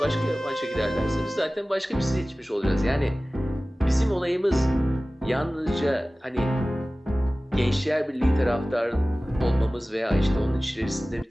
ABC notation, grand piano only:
X:1
M:4/4
L:1/16
Q:1/4=128
K:Am
V:1 name="Grand piano" clef=bass
[A,,,A,,E,A,CG]2 z4 [E,,,E,,E,A,CG]2 [A,,,A,,E,A,CG]2 z6 | [K:C] [C,,C,E,G,CG]2 z4 [G,,,G,,E,G,CG]2 [C,,C,E,G,CG]2 z2 [G,,,G,,E,G,CG]2 z2 | [C,,C,E,A,CG]2 z4 [C,,C,E,A,CG]2 [C,,C,E,A,C]2 z2 [C,,C,E,A,CG]2 z2 | [F,,F,_A,C_A]2 z4 [C,,C,F,A,CA]2 [F,,F,A,CA]2 z2 [C,,C,F,A,CA]2 z2 |
[G,,,G,,D,G,CG]2 z4 [D,,D,G,CG]2 [G,,,G,,D,G,B,G]2 z2 [D,,D,G,B,G]2 z/2 A,,,/2 _B,,,/2 =B,,,/2 | [C,,C,E,G,CG]2 z4 [G,,,G,,E,G,CG]2 [C,,C,E,G,CG]2 z2 [G,,,G,,E,G,CG]2 z/2 ^F,,,/2 G,,,/2 z/2 |]